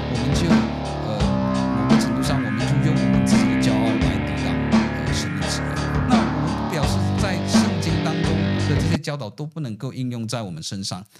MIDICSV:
0, 0, Header, 1, 4, 480
1, 0, Start_track
1, 0, Tempo, 704225
1, 815, Time_signature, 4, 2, 24, 8
1, 6106, End_track
2, 0, Start_track
2, 0, Title_t, "Distorted electric guitar"
2, 0, Program_c, 0, 30
2, 0, Note_on_c, 0, 38, 59
2, 0, Note_on_c, 0, 45, 67
2, 0, Note_on_c, 0, 50, 71
2, 319, Note_off_c, 0, 38, 0
2, 319, Note_off_c, 0, 50, 0
2, 325, Note_off_c, 0, 45, 0
2, 327, Note_on_c, 0, 38, 68
2, 339, Note_on_c, 0, 45, 69
2, 349, Note_on_c, 0, 50, 73
2, 796, Note_off_c, 0, 38, 0
2, 802, Note_off_c, 0, 45, 0
2, 807, Note_off_c, 0, 50, 0
2, 808, Note_on_c, 0, 48, 79
2, 820, Note_on_c, 0, 55, 70
2, 835, Note_on_c, 0, 60, 78
2, 1516, Note_off_c, 0, 48, 0
2, 1520, Note_off_c, 0, 60, 0
2, 1522, Note_off_c, 0, 55, 0
2, 1528, Note_on_c, 0, 60, 77
2, 1544, Note_on_c, 0, 55, 66
2, 1554, Note_on_c, 0, 48, 56
2, 2234, Note_off_c, 0, 48, 0
2, 2237, Note_off_c, 0, 60, 0
2, 2242, Note_on_c, 0, 48, 69
2, 2245, Note_off_c, 0, 55, 0
2, 2255, Note_on_c, 0, 55, 68
2, 2273, Note_on_c, 0, 60, 84
2, 2714, Note_off_c, 0, 48, 0
2, 2721, Note_off_c, 0, 55, 0
2, 2724, Note_on_c, 0, 38, 69
2, 2729, Note_off_c, 0, 60, 0
2, 2738, Note_on_c, 0, 45, 71
2, 2753, Note_on_c, 0, 50, 78
2, 3436, Note_off_c, 0, 38, 0
2, 3438, Note_off_c, 0, 50, 0
2, 3443, Note_off_c, 0, 45, 0
2, 3446, Note_on_c, 0, 50, 78
2, 3463, Note_on_c, 0, 45, 64
2, 3476, Note_on_c, 0, 38, 63
2, 4157, Note_off_c, 0, 50, 0
2, 4165, Note_off_c, 0, 45, 0
2, 4169, Note_off_c, 0, 38, 0
2, 4177, Note_on_c, 0, 38, 70
2, 4191, Note_on_c, 0, 45, 71
2, 4202, Note_on_c, 0, 50, 75
2, 4642, Note_off_c, 0, 38, 0
2, 4649, Note_off_c, 0, 45, 0
2, 4649, Note_on_c, 0, 43, 78
2, 4651, Note_off_c, 0, 50, 0
2, 4660, Note_on_c, 0, 50, 76
2, 4677, Note_on_c, 0, 55, 79
2, 5359, Note_off_c, 0, 43, 0
2, 5363, Note_off_c, 0, 55, 0
2, 5364, Note_off_c, 0, 50, 0
2, 5372, Note_on_c, 0, 55, 76
2, 5385, Note_on_c, 0, 50, 64
2, 5399, Note_on_c, 0, 43, 62
2, 6068, Note_off_c, 0, 43, 0
2, 6077, Note_on_c, 0, 43, 70
2, 6080, Note_off_c, 0, 55, 0
2, 6086, Note_off_c, 0, 50, 0
2, 6106, Note_off_c, 0, 43, 0
2, 6106, End_track
3, 0, Start_track
3, 0, Title_t, "Picked electric bass"
3, 0, Program_c, 1, 34
3, 100, Note_on_c, 1, 26, 87
3, 686, Note_off_c, 1, 26, 0
3, 816, Note_on_c, 1, 36, 87
3, 1600, Note_off_c, 1, 36, 0
3, 1766, Note_on_c, 1, 36, 95
3, 1966, Note_off_c, 1, 36, 0
3, 2005, Note_on_c, 1, 36, 86
3, 2598, Note_off_c, 1, 36, 0
3, 2734, Note_on_c, 1, 26, 87
3, 3520, Note_off_c, 1, 26, 0
3, 3687, Note_on_c, 1, 26, 85
3, 3887, Note_off_c, 1, 26, 0
3, 3923, Note_on_c, 1, 26, 87
3, 4518, Note_off_c, 1, 26, 0
3, 4653, Note_on_c, 1, 31, 80
3, 5440, Note_off_c, 1, 31, 0
3, 5614, Note_on_c, 1, 31, 91
3, 5811, Note_off_c, 1, 31, 0
3, 5847, Note_on_c, 1, 31, 84
3, 6106, Note_off_c, 1, 31, 0
3, 6106, End_track
4, 0, Start_track
4, 0, Title_t, "Drums"
4, 100, Note_on_c, 9, 42, 54
4, 168, Note_off_c, 9, 42, 0
4, 220, Note_on_c, 9, 36, 78
4, 224, Note_on_c, 9, 38, 29
4, 288, Note_off_c, 9, 36, 0
4, 292, Note_off_c, 9, 38, 0
4, 338, Note_on_c, 9, 42, 77
4, 343, Note_on_c, 9, 38, 99
4, 406, Note_off_c, 9, 42, 0
4, 411, Note_off_c, 9, 38, 0
4, 579, Note_on_c, 9, 42, 60
4, 647, Note_off_c, 9, 42, 0
4, 817, Note_on_c, 9, 42, 76
4, 819, Note_on_c, 9, 36, 98
4, 885, Note_off_c, 9, 42, 0
4, 887, Note_off_c, 9, 36, 0
4, 1051, Note_on_c, 9, 42, 55
4, 1120, Note_off_c, 9, 42, 0
4, 1290, Note_on_c, 9, 42, 78
4, 1296, Note_on_c, 9, 38, 106
4, 1359, Note_off_c, 9, 42, 0
4, 1364, Note_off_c, 9, 38, 0
4, 1528, Note_on_c, 9, 42, 55
4, 1534, Note_on_c, 9, 36, 67
4, 1596, Note_off_c, 9, 42, 0
4, 1603, Note_off_c, 9, 36, 0
4, 1769, Note_on_c, 9, 42, 73
4, 1837, Note_off_c, 9, 42, 0
4, 2016, Note_on_c, 9, 42, 55
4, 2084, Note_off_c, 9, 42, 0
4, 2136, Note_on_c, 9, 36, 71
4, 2204, Note_off_c, 9, 36, 0
4, 2254, Note_on_c, 9, 42, 77
4, 2260, Note_on_c, 9, 38, 90
4, 2322, Note_off_c, 9, 42, 0
4, 2328, Note_off_c, 9, 38, 0
4, 2500, Note_on_c, 9, 42, 55
4, 2568, Note_off_c, 9, 42, 0
4, 2623, Note_on_c, 9, 38, 29
4, 2691, Note_off_c, 9, 38, 0
4, 2736, Note_on_c, 9, 36, 97
4, 2738, Note_on_c, 9, 42, 71
4, 2804, Note_off_c, 9, 36, 0
4, 2806, Note_off_c, 9, 42, 0
4, 2979, Note_on_c, 9, 42, 53
4, 3047, Note_off_c, 9, 42, 0
4, 3216, Note_on_c, 9, 42, 72
4, 3221, Note_on_c, 9, 38, 100
4, 3284, Note_off_c, 9, 42, 0
4, 3289, Note_off_c, 9, 38, 0
4, 3453, Note_on_c, 9, 42, 50
4, 3454, Note_on_c, 9, 36, 74
4, 3521, Note_off_c, 9, 42, 0
4, 3522, Note_off_c, 9, 36, 0
4, 3690, Note_on_c, 9, 42, 72
4, 3759, Note_off_c, 9, 42, 0
4, 3926, Note_on_c, 9, 42, 57
4, 3995, Note_off_c, 9, 42, 0
4, 4053, Note_on_c, 9, 36, 70
4, 4121, Note_off_c, 9, 36, 0
4, 4168, Note_on_c, 9, 42, 75
4, 4173, Note_on_c, 9, 38, 94
4, 4236, Note_off_c, 9, 42, 0
4, 4241, Note_off_c, 9, 38, 0
4, 4411, Note_on_c, 9, 42, 56
4, 4479, Note_off_c, 9, 42, 0
4, 4654, Note_on_c, 9, 36, 99
4, 4656, Note_on_c, 9, 42, 73
4, 4722, Note_off_c, 9, 36, 0
4, 4724, Note_off_c, 9, 42, 0
4, 4894, Note_on_c, 9, 36, 65
4, 4895, Note_on_c, 9, 42, 56
4, 4963, Note_off_c, 9, 36, 0
4, 4963, Note_off_c, 9, 42, 0
4, 5133, Note_on_c, 9, 42, 79
4, 5138, Note_on_c, 9, 38, 104
4, 5201, Note_off_c, 9, 42, 0
4, 5206, Note_off_c, 9, 38, 0
4, 5373, Note_on_c, 9, 36, 70
4, 5374, Note_on_c, 9, 42, 60
4, 5441, Note_off_c, 9, 36, 0
4, 5442, Note_off_c, 9, 42, 0
4, 5615, Note_on_c, 9, 36, 69
4, 5615, Note_on_c, 9, 42, 75
4, 5683, Note_off_c, 9, 36, 0
4, 5683, Note_off_c, 9, 42, 0
4, 5857, Note_on_c, 9, 42, 60
4, 5925, Note_off_c, 9, 42, 0
4, 5973, Note_on_c, 9, 36, 76
4, 6041, Note_off_c, 9, 36, 0
4, 6106, End_track
0, 0, End_of_file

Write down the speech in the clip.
我们就呃。某个程度上，我们就用我们自己的骄傲来抵挡呃神的旨意。那我们不表示在圣经当中的这些教导都不能够应用在我们身上。